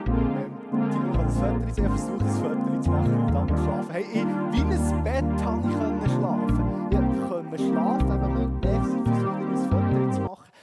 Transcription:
X:1
M:4/4
L:1/16
Q:"Swing 16ths" 1/4=70
K:Bbmix
V:1 name="Analog polysynth"
[D,A,B,CF]2 z [D,A,B,CF]3 [D,A,B,CF] z [D,A,B,CF]2 [D,A,B,CF]3 [D,A,B,CF]3 | [E,G,B,DF]2 z [E,G,B,DF]3 [E,G,B,DF] z [E,G,B,DF]2 [E,G,B,DF]3 [E,G,B,DF]3 | [E,G,B,CG]2 z [E,G,B,CG]3 [E,G,B,CG] z [E,G,B,CG]2 [E,G,B,CG]3 [E,G,B,CG]3 |]
V:2 name="Fretless electric bass" clef=bass
B,,, z4 B,,,3 A,,, z A,, z2 F,, B,, F,, | E,, z4 E,,4- E,, G,, E,, C, z B,,, z | C,, z4 C,,3 B,,, z B,, z2 G,, C, G,, |]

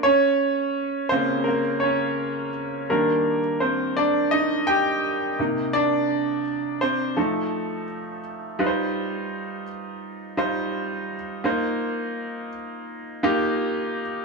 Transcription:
X:1
M:4/4
L:1/8
Q:"Swing 16ths" 1/4=84
K:Eblyd
V:1 name="Grand piano"
[_D_d]3 [Cc] [B,B] [Dd]2 z | [B,B]2 [Cc] [Dd] [Ee] [Gg]2 z | [Dd]3 [Cc] A2 z2 | [G,EF_c=c]3 z2 [G,EFc]2 z |
[B,EFc]3 z2 [B,EFG]2 z |]
V:2 name="Grand piano"
z3 [_D,B,F] z4 | [E,G,D] z6 [C,B,E]- | [C,B,E]2 z2 [F,A,E]3 z | z8 |
z8 |]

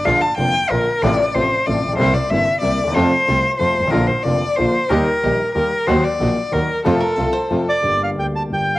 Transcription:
X:1
M:3/4
L:1/16
Q:1/4=185
K:Bb
V:1 name="Bandoneon"
z12 | z12 | z12 | z12 |
z12 | z12 | z12 | z8 z2 d2- |
[K:Gm] d2 f2 g2 a2 g3 z |]
V:2 name="Cello"
f2 a2 g4 B4 | d4 c4 d4 | c2 d2 =e4 d4 | c8 c4 |
B2 c2 d4 c4 | B8 B4 | c2 d6 B4 | A8- A2 z2 |
[K:Gm] z12 |]
V:3 name="Hollow-body jazz guitar"
z12 | z12 | z12 | z12 |
z12 | z12 | z12 | z2 B2 A2 c6 |
[K:Gm] z12 |]
V:4 name="String section"
[B,DF]2 z2 [B,DF]2 z2 [B,DF]2 z2 | [A,CF]2 z2 [A,CF]2 z2 [A,CF]2 z2 | [B,C=E]2 z2 [B,CE]2 z2 [B,CE]2 z2 | [A,CF]2 z2 [A,CF]2 z2 [A,CF]2 z2 |
[B,DF]2 z2 [B,DF]2 z2 [B,DF]2 z2 | [B,EG]2 z2 [B,EG]2 z2 [B,EG]2 z2 | [B,E_G]2 z2 [B,EG]2 z2 [B,EG]2 z2 | [A,CF]2 z2 [A,CF]2 z2 [A,CF]2 z2 |
[K:Gm] z12 |]
V:5 name="Grand piano" clef=bass
[B,,,B,,D,F,B,F]2 z2 [F,,,F,,D,F,B,F]2 z2 [B,,,B,,D,F,B,F]2 z2 | [A,,,A,,C,F,A,F]2 z2 [A,,,A,,C,F,A,F]2 z2 [A,,,A,,C,F,A,F]2 z/2 A,,,/2 B,,,/2 _C,,/2 | [C,,C,G,B,=E]2 z2 [G,,,G,,C,G,B,E]2 z2 [C,,C,G,B,E]2 z/2 D,,/2 _E,,/2 =E,,/2 | [F,,C,F,A,F]2 z2 [C,,C,F,A,F]2 z2 [F,,C,F,A,F]2 z/2 G,,,/2 _A,,,/2 =A,,,/2 |
[B,,,B,,D,F,B,F]2 z2 [F,,,F,,D,F,B,F]2 z2 [B,,,B,,D,F,B,F]2 z2 | [E,,E,G,B,G]2 z2 [B,,,B,,E,G,B,G]2 z2 [E,,E,G,B,G]2 z2 | [E,,E,_G,B,_G]2 z2 [B,,,B,,E,G,B,G]2 z2 [E,,E,G,B,G]2 z2 | [F,,C,F,A,F]2 z2 [C,,C,F,A,F]2 z2 [F,,C,F,A,F]2 z2 |
[K:Gm] [G,,,G,,D,G,B,G]4 [D,,D,G,B,G]4 [G,,,G,,D,G,B,G]4 |]
V:6 name="Double bass" clef=bass
B,,,2 z2 F,,,2 z2 B,,,2 z2 | A,,,2 z2 A,,,2 z2 A,,,2 B,,,2 | C,,2 z2 G,,,2 z2 C,,2 E,,2 | F,,2 z2 C,,2 z2 F,,2 _A,,,2 |
B,,,2 z2 F,,,2 z2 B,,,2 z2 | E,,2 z2 B,,,2 z2 E,,2 z2 | E,,2 z2 B,,,2 z2 E,,2 z2 | F,,2 z2 C,,2 z2 F,,2 z2 |
[K:Gm] G,,,4 D,,4 G,,,4 |]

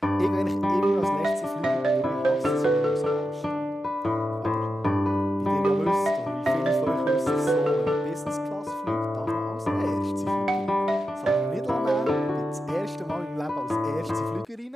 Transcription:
X:1
M:12/8
L:1/8
Q:3/8=100
K:G
V:1 name="Balafon"
z4 G2 e2 e d2 c | A B A A2 z6 z | z4 G2 e2 e d2 c | A B A A2 z6 z |
z4 f2 e2 d3 c | A6 z6 |]
V:2 name="Kora"
d B3 z3 D3 E2 | A F3 z3 B3 c2 | d B3 z3 D3 E2 | A F3 z3 B3 c2 |
d B3 z3 D3 E2 | A F3 z3 B3 c2 |]
V:3 name="Kora" clef=bass
G,,2 z G,2 G, z2 C,2 C,2 | D,2 z D2 D z2 A,,2 A,,2 | G,,2 z G,2 G, z2 C,2 C,2 | D,2 z D2 D z2 A,,2 A,,2 |
G,,2 z G,2 G, z2 C,2 C,2 | D,2 z D2 D z2 A,,2 A,,2 |]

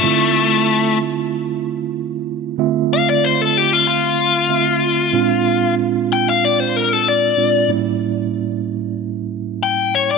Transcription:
X:1
M:4/4
L:1/16
Q:1/4=94
K:Dm
V:1 name="Overdriven electric guitar"
A,6 z8 z2 | z2 f d c A G F F8- | F4 z2 g f d c B A d4 | z12 g2 ^c d |]
V:2 name="Tine electric piano"
[D,A,CEF]16 | [D,A,CFe]12 [D,A,CFe]4 | [B,,_A,CDF]12- [B,,A,CDF]2 [B,,A,CDF]2 | [A,,G,B,^CE]16 |]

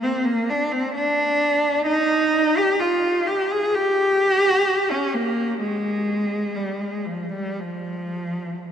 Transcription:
X:1
M:3/4
L:1/16
Q:1/4=65
K:Gphr
V:1 name="Cello"
C B, D C D4 E3 G | F2 G A G4- G _D B,2 | A,4 G, A, F, G, F,4 |]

